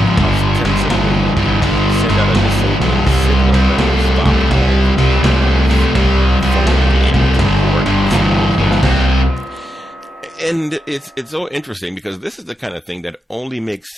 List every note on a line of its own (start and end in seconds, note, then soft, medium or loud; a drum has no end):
0.00 0.15 G#2 medium
0.00 0.15 F3 medium
0.17 0.56 G1 loud
0.17 0.60 G2 medium
0.17 0.60 D3 medium
0.17 kick loud
0.17 ride medium
0.64 0.85 G1 medium
0.64 0.87 G2 medium
0.64 0.87 D3 medium
0.64 ride medium
0.78 snare soft
0.90 1.28 G1 medium
0.90 1.32 G2 medium
0.90 1.32 E3 medium
0.90 snare loud
0.90 ride medium
1.36 1.57 G1 medium
1.36 1.59 G2 medium
1.36 1.59 E3 medium
1.36 kick medium
1.36 ride medium
1.61 2.01 G1 medium
1.61 2.04 G2 medium
1.61 2.04 D3 medium
1.61 kick medium
1.61 ride loud
2.09 2.30 G1 medium
2.09 2.31 G2 medium
2.09 2.32 D3 medium
2.09 ride medium
2.34 2.73 G1 medium
2.34 2.76 G2 medium
2.34 2.76 E3 medium
2.34 snare loud
2.34 ride medium
2.80 3.01 B1 medium
2.80 3.04 G2 medium
2.80 3.04 E3 medium
2.80 ride medium
3.06 3.66 C2 loud
3.06 3.48 C3 medium
3.06 3.49 G3 medium
3.06 kick loud
3.06 ride loud
3.54 3.76 C3 medium
3.54 3.76 G3 medium
3.54 ride medium
3.78 4.17 C2 medium
3.78 4.21 C3 medium
3.78 4.21 A3 medium
3.78 snare loud
3.78 ride medium
4.25 4.46 C2 medium
4.25 4.49 C3 medium
4.25 4.49 A3 medium
4.25 kick medium
4.25 ride medium
4.50 4.89 C2 loud
4.50 4.93 C3 medium
4.50 4.93 G3 medium
4.50 kick medium
4.50 ride medium
4.97 5.18 C2 medium
4.97 5.20 C3 medium
4.97 5.20 G3 medium
4.97 ride medium
5.23 5.82 C2 medium
5.23 5.65 C3 medium
5.23 5.65 A3 medium
5.23 snare loud
5.23 ride medium
5.70 5.92 C3 medium
5.70 5.92 A3 medium
5.70 ride medium
5.95 6.34 C2 loud
5.95 6.37 C3 medium
5.95 6.37 G3 medium
5.95 kick loud
5.95 ride medium
6.42 6.63 C2 medium
6.42 6.65 C3 medium
6.42 6.65 G3 medium
6.42 ride medium
6.66 7.05 C2 medium
6.66 7.09 C3 medium
6.66 7.09 A3 medium
6.66 snare loud
6.66 ride medium
7.14 7.35 C2 medium
7.14 7.37 C3 medium
7.14 7.37 A3 medium
7.14 kick medium
7.14 ride medium
7.39 7.78 G1 loud
7.39 7.81 G2 medium
7.39 7.82 D3 medium
7.39 kick medium
7.39 ride loud
7.86 8.07 G1 medium
7.86 8.09 G2 medium
7.86 8.09 D3 medium
7.86 ride medium
8.11 8.50 G1 medium
8.11 8.53 G2 medium
8.11 8.54 E3 medium
8.11 snare loud
8.11 ride loud
8.58 8.79 G1 medium
8.58 8.81 G2 medium
8.58 8.81 E3 medium
8.58 high tom medium
8.71 snare medium
8.82 9.26 C2 medium
8.82 9.20 C3 medium
8.82 9.20 G3 medium
8.82 9.21 C4 medium
8.82 kick loud
8.82 snare medium
8.82 crash medium